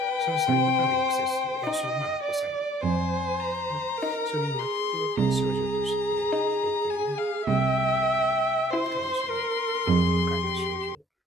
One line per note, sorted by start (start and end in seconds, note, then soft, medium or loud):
0.00 0.20 F4 medium
0.00 0.48 B4 medium
0.00 2.24 G5 medium
0.46 1.44 C3 medium
0.46 1.65 C5 medium
1.63 2.55 D#4 medium
1.63 2.23 D#5 medium
2.23 2.82 D5 medium
2.81 3.78 F2 medium
2.81 3.99 C5 medium
2.81 3.42 G#5 medium
3.40 4.61 A#5 medium
3.98 4.58 A#4 medium
4.03 4.92 D#4 medium
4.58 7.43 G#4 medium
4.58 5.18 C6 loud
5.18 6.10 C2 medium
5.18 6.91 A#5 medium
6.32 7.21 D#4 medium
6.90 7.19 G#5 medium
7.18 7.47 F5 medium
7.46 8.49 C2 medium
7.46 8.72 E5 medium
7.46 8.72 G5 medium
8.71 9.62 E4 medium
8.71 9.31 C5 medium
8.71 10.95 C6 medium
9.30 9.88 A#4 medium
9.86 10.81 F2 medium
9.86 10.45 G#4 medium
10.43 10.95 G4 medium